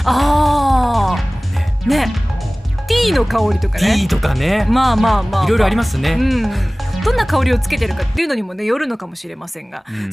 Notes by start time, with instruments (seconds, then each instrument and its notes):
Already playing: sub bass C#2
0.10 snare, closed hi-hat, cowbell
0.21 acid bass F#1, kick, clap, closed hi-hat
0.34 acid bass E2, kick, closed hi-hat, mid tom
0.45 sub bass F#1, acid bass F#2, open hi-hat, cowbell
0.59 closed hi-hat
0.70 acid bass F#2, kick, closed hi-hat
0.83 closed hi-hat, cowbell
0.94 sub bass F#1, acid bass F#2, open hi-hat
1.08 acid bass F#3, closed hi-hat
1.18 acid bass F#1, kick, snare, clap, closed hi-hat, cowbell
1.32 acid bass E3, snare, closed hi-hat
1.43 sub bass F#2, mid tom, open hi-hat
1.56 acid bass E2, closed hi-hat, cowbell
1.67 kick, closed hi-hat
1.81 acid bass F#3, closed hi-hat
1.91 sub bass F#1, acid bass F#3, clap, mid tom, open hi-hat, cowbell
2.05 acid bass A3, snare, closed hi-hat
2.16 acid bass E2, kick, clap, closed hi-hat
2.30 acid bass F#3, kick, closed hi-hat, cowbell
2.40 sub bass F#1, acid bass F#2, open hi-hat
2.54 closed hi-hat
2.65 acid bass F#2, kick, closed hi-hat
2.78 closed hi-hat, cowbell
2.89 sub bass F#1, acid bass F#2, open hi-hat
3.03 acid bass F#3, closed hi-hat
3.13 acid bass F#1, kick, snare, clap, closed hi-hat, cowbell
3.27 acid bass E3, snare, closed hi-hat
3.38 sub bass F#2, mid tom, open hi-hat
3.52 acid bass E2, closed hi-hat, cowbell
3.62 kick, closed hi-hat
3.76 acid bass F#3, closed hi-hat
3.87 acid bass F#1, sub bass C#2, mid tom, open hi-hat, cowbell
4.00 snare, closed hi-hat
4.11 acid bass F#1, kick, clap, closed hi-hat
4.25 acid bass E2, kick, closed hi-hat, mid tom, cowbell
4.35 sub bass F#1, acid bass F#2, open hi-hat
4.49 closed hi-hat
4.60 acid bass F#2, kick, closed hi-hat, cowbell
4.73 closed hi-hat
4.84 sub bass F#1, acid bass F#2, open hi-hat
4.98 acid bass F#3, closed hi-hat, cowbell
5.08 acid bass F#1, kick, snare, clap, closed hi-hat
5.22 acid bass E3, snare, closed hi-hat
5.33 sub bass F#2, mid tom, open hi-hat, cowbell
5.46 acid bass E2, closed hi-hat
5.57 kick, closed hi-hat
5.71 acid bass F#3, closed hi-hat, cowbell
5.81 acid bass F#1, sub bass C#2, clap, mid tom, open hi-hat
5.95 snare, closed hi-hat
6.06 acid bass F#1, kick, clap, closed hi-hat, cowbell
6.20 acid bass E2, kick, closed hi-hat
6.31 sub bass F#1, acid bass F#2, open hi-hat
6.44 closed hi-hat, cowbell
6.55 acid bass F#2, kick, closed hi-hat
6.69 closed hi-hat
6.79 sub bass F#1, acid bass F#2, open hi-hat, cowbell
6.93 acid bass F#3, closed hi-hat
7.03 acid bass F#1, kick, snare, clap, closed hi-hat
7.17 acid bass E3, snare, closed hi-hat, cowbell
7.28 sub bass F#2, mid tom, open hi-hat
7.42 acid bass E2, closed hi-hat
7.53 kick, closed hi-hat, cowbell
7.66 acid bass F#3, closed hi-hat
7.77 acid bass F#1, sub bass C#2, mid tom, open hi-hat
7.91 snare, closed hi-hat, cowbell
8.01 acid bass F#1, kick, clap, closed hi-hat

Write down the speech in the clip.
あね。ーねティーの香りとかね。ティーとかね。まあまあまあ、まあ、いろいろありますね。うん、どんな香りをつけてるかっていうのにもねよるのかもしれませんが、うん。